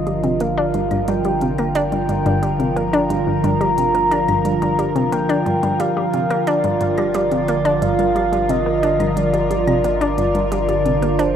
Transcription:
Already playing: G1 D3 F3 F4 A#4 D#5
0.07 G3, closed hi-hat
0.24 C3, closed hi-hat
0.40 A#3 F5, closed hi-hat
0.58 D4
0.74 G2, closed hi-hat
0.91 G2, closed hi-hat, claves
1.08 G2 G5, closed hi-hat
1.25 G3, closed hi-hat
1.41 C3, closed hi-hat
1.58 A#3, closed hi-hat, claves
1.75 D4 G5, closed hi-hat
1.92 G2, closed hi-hat
2.09 G2, closed hi-hat
2.26 G2, closed hi-hat
2.43 G3, closed hi-hat
2.59 C3, closed hi-hat
2.76 A#3 A#5, closed hi-hat
2.93 D4, closed hi-hat
3.10 G2, closed hi-hat
3.27 G2
3.44 G2, closed hi-hat
3.61 G3, closed hi-hat, claves
3.78 C3, closed hi-hat
3.95 A#3, closed hi-hat
4.11 D4, closed hi-hat, claves
4.28 G2, closed hi-hat, claves
4.45 G2, closed hi-hat
4.62 G2, closed hi-hat
4.79 G3, closed hi-hat
4.96 C3, closed hi-hat
5.12 A#3 G5, closed hi-hat
5.29 D4, closed hi-hat
5.46 G2, closed hi-hat
5.63 G2, closed hi-hat
5.80 G1 G3 F5, closed hi-hat
5.97 G3
6.14 C3, closed hi-hat
6.30 A#3, closed hi-hat, claves
6.47 D4 D5, closed hi-hat
6.64 G2, closed hi-hat
6.81 G2, closed hi-hat
6.98 G3, closed hi-hat, claves
7.14 G3 D5, closed hi-hat
7.32 C3, closed hi-hat
7.48 A#3, closed hi-hat
7.65 D4, closed hi-hat
7.82 G2 F5, closed hi-hat
7.99 G2, closed hi-hat
8.16 G3, closed hi-hat
8.32 G3, closed hi-hat
8.49 C3 D#5, closed hi-hat
8.66 A#3
8.83 D4, closed hi-hat
9.00 G2, closed hi-hat, claves
9.17 G2 D5, closed hi-hat
9.34 G3, closed hi-hat
9.51 G3, closed hi-hat
9.67 C3, closed hi-hat, claves
9.84 A#3 D5, closed hi-hat
10.01 D4, closed hi-hat
10.18 G2, closed hi-hat
10.35 G2, closed hi-hat
10.52 G3 D5, closed hi-hat
10.69 G3, closed hi-hat
10.86 C3, closed hi-hat
11.02 A#3, closed hi-hat
11.19 D4 C5, closed hi-hat

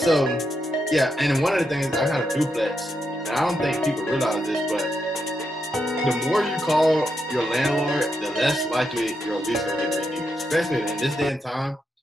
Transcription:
Already playing: D#4 G#4 C#5
0.02 D#4 F#4 C#5 D#5 F5 A#5, closed hi-hat, shaker
0.15 closed hi-hat, shaker
0.26 C#5, snare, closed hi-hat
0.40 shaker
0.50 closed hi-hat, shaker
0.63 shaker
0.74 D#5, closed hi-hat
0.87 D#5 F5, closed hi-hat, shaker
0.98 closed hi-hat, shaker
1.10 closed hi-hat, shaker
1.21 closed hi-hat
1.34 snare, shaker
1.45 closed hi-hat, shaker
1.58 snare, shaker
1.69 open hi-hat
1.83 shaker
1.93 D#4 A#4 B4 C#5 F5, closed hi-hat, shaker
2.06 C#5, shaker
2.16 C#5, snare, closed hi-hat
2.29 C#5, shaker
2.41 closed hi-hat, shaker
2.53 closed hi-hat, shaker
2.64 snare, closed hi-hat
2.78 shaker
2.89 closed hi-hat, shaker
3.02 shaker
3.12 closed hi-hat
3.25 snare, shaker
3.36 closed hi-hat, shaker
3.48 snare, shaker
3.59 D#4 F#4 C#5 F5, closed hi-hat
3.72 snare, shaker
3.83 D#5, closed hi-hat, shaker
3.96 closed hi-hat, shaker
4.07 C#5, snare, closed hi-hat
4.21 shaker
4.30 closed hi-hat, shaker
4.44 shaker
4.55 D#5, closed hi-hat
4.68 closed hi-hat, shaker
4.78 C#5, closed hi-hat, shaker
4.92 closed hi-hat, shaker
5.03 closed hi-hat
5.15 snare, shaker
5.26 closed hi-hat, shaker
5.39 snare, shaker
5.50 open hi-hat
5.63 shaker
5.73 B3 G#4 A#4 F#5, closed hi-hat, shaker
5.87 shaker
5.97 F#5, snare, closed hi-hat
6.10 F#5, shaker
6.20 closed hi-hat, shaker
6.33 closed hi-hat, shaker
6.45 snare, closed hi-hat
6.59 F#5, shaker
6.69 closed hi-hat, shaker
6.82 shaker
6.93 closed hi-hat
7.05 snare, shaker
7.17 closed hi-hat, shaker
7.29 snare, shaker
7.40 snare, closed hi-hat
7.53 snare, closed hi-hat, shaker
7.64 D#4 F#4 C#5 D#5 F5, closed hi-hat, shaker
7.77 closed hi-hat, shaker
7.88 C#5, snare, closed hi-hat
8.02 shaker
8.12 closed hi-hat, shaker
8.25 shaker
8.36 D#5, closed hi-hat
8.48 D#5 F5, closed hi-hat, shaker
8.60 closed hi-hat, shaker
8.73 closed hi-hat, shaker
8.83 closed hi-hat
8.96 snare, shaker
9.07 closed hi-hat, shaker
9.20 snare, shaker
9.32 open hi-hat
9.44 shaker
9.54 D#4 A#4 B4 C#5 F5, closed hi-hat, shaker
9.67 C#5, shaker
9.78 C#5, snare, closed hi-hat
9.91 C#5, shaker
10.03 closed hi-hat, shaker
10.16 closed hi-hat, shaker
10.26 snare, closed hi-hat
10.40 shaker
10.50 closed hi-hat, shaker
10.64 shaker
10.74 closed hi-hat
10.86 snare, shaker
10.98 closed hi-hat, shaker
11.11 snare, shaker
11.21 D#4 F#4 C#5 F5, closed hi-hat

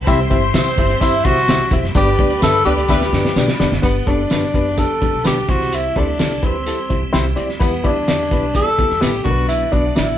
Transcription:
Already playing: E3
0.07 C2 C3 G3 C4 E4 G4 C5 E5 C6, kick, closed hi-hat, tambourine
0.30 G1 C4 E4 G4 C5 E5, kick, closed hi-hat
0.54 C3 C4 E4 G4 C5 E5, snare, closed hi-hat, tambourine
0.67 snare
0.78 G1 C4 E4 G4 C5 E5, kick, closed hi-hat
0.90 closed hi-hat
1.01 G1 C4 E4 G4 C5 E5, kick, closed hi-hat, tambourine
1.25 C3 C4 E4 F#4 G4 C5 E5, kick, closed hi-hat
1.37 snare
1.48 C2 C4 E4 G4 C5 E5, snare, closed hi-hat, tambourine
1.71 E1 C4 E4 G4 C5 E5, kick, closed hi-hat
1.83 F#1, snare
1.94 G1 G2 D3 B3 D4 G4 B4 D5 B5, kick, closed hi-hat, tambourine
2.19 D2 B3 D4 G4 B4 D5, kick, closed hi-hat
2.31 closed hi-hat
2.42 G2 B3 D4 G4 A4 B4 E5, snare, closed hi-hat, tambourine
2.54 snare
2.65 D2 G3 B3 D4 G4 B4 D5, closed hi-hat
2.78 closed hi-hat
2.88 D2 G3 B3 D4 G4 B4 E5, kick, snare, tambourine
3.01 snare
3.13 G2 B3 D4 G4 B4 D5, snare
3.25 snare
3.36 B2 B3 D4 G4 B4 D5, snare, tambourine
3.48 snare
3.60 E1 B3 D4 G4 B4 D5, snare
3.72 F#1, snare
3.82 G1 G2 D3 G3 B3 D4 G4 B4, kick, closed hi-hat, tambourine
4.07 F#1 B3 D4 G4 A4, kick, closed hi-hat
4.30 G1 B3 D4 G4 B4, snare, closed hi-hat, tambourine
4.43 snare
4.54 F#1 B3 D4 G4 B4, kick, closed hi-hat
4.77 B3 D4 G4 A4, kick, closed hi-hat, tambourine
5.01 A1 B3 D4 G4 A4, kick, closed hi-hat
5.13 B1
5.24 B1 B3 D4 G4 B4, snare, closed hi-hat, tambourine
5.48 C2 C3 E3 C4 E4 F#4 G4 C5, kick, closed hi-hat
5.61 snare
5.72 E4, closed hi-hat, tambourine
5.96 D2 C4 D4 E4 G4 A4, kick, closed hi-hat
6.19 C2 C4 E4 G4 A4, snare, closed hi-hat, tambourine
6.32 snare
6.42 D2 C4 E4 G4 B4, kick, closed hi-hat
6.66 C4 E4 G4 A4, closed hi-hat, tambourine
6.89 C2 C4 E4 G4 C5, kick, closed hi-hat
7.01 E2
7.12 C2 C4 E4 G4 C5, snare, closed hi-hat, tambourine
7.36 D2 C4 E4 G4 D5, closed hi-hat
7.49 snare
7.60 E2 E3 B3 E4 G4 B4, kick, closed hi-hat, tambourine
7.84 D2 B3 D4 E4 G4 D5, kick, closed hi-hat
8.08 E2 B3 E4 G4 D5, snare, closed hi-hat, tambourine
8.31 B1 B3 E4 G4 B4, kick, closed hi-hat
8.54 B3 E4 G4 A4 D5, kick, closed hi-hat, tambourine
8.78 D2 B3 E4 G4 A4, kick, closed hi-hat
8.90 E2, snare
9.00 A1 B3 E4 G4 B4, snare, closed hi-hat, tambourine
9.24 B1 B2 D3 F#3 B3 D4 F#4 A#4, kick, open hi-hat
9.31 B4
9.48 E4, closed hi-hat, tambourine
9.72 B1 B3 D4 F#4 D5, kick, closed hi-hat
9.96 A1 B3 D4 E4 F#4 D5, snare, closed hi-hat, tambourine

